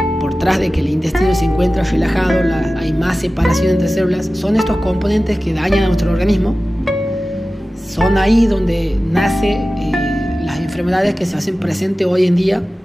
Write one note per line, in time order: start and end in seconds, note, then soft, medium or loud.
0.00 0.71 E1 medium
0.00 1.12 E3 soft
0.00 1.12 G3 soft
0.00 1.13 B3 soft
0.00 1.13 D4 soft
0.00 1.14 F#4 soft
0.00 1.16 A4 medium
0.75 1.09 E2 medium
1.12 3.37 A1 medium
1.12 2.24 G4 medium
1.89 3.36 E3 soft
1.89 3.39 A3 soft
1.89 3.41 B3 soft
1.89 3.42 C#4 soft
1.94 3.43 G4 soft
2.30 3.20 E4 medium
3.37 4.51 D2 medium
3.37 7.97 E3 soft
3.37 5.68 A3 soft
3.45 8.01 D4 soft
3.45 8.03 F#4 medium
3.45 4.60 C#5 medium
4.55 5.65 C#2 medium
4.59 5.75 A4 medium
5.69 6.80 A1 medium
5.69 7.99 A3 soft
5.69 8.00 E4 soft
5.69 6.87 D5 medium
6.83 7.94 G#1 medium
6.83 8.00 C#5 medium
7.98 10.24 G1 medium
7.98 9.18 A4 medium
9.13 10.97 F3 soft
9.13 10.97 A3 soft
9.13 9.89 B3 soft
9.13 9.91 D4 soft
9.17 9.89 G4 medium
9.17 10.97 E5 soft
9.90 10.97 B3 soft
9.90 10.97 D4 soft
9.90 10.97 F4 soft
9.90 10.97 F4 medium
10.28 10.97 D2 medium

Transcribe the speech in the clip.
por tras de que el intestino se encuentra relajado, hay más separación entre células, son estos componentes que dañan a nuestro organismo. Son ahí donde nacen eh, las enfermedades que se hacen presentes hoy en día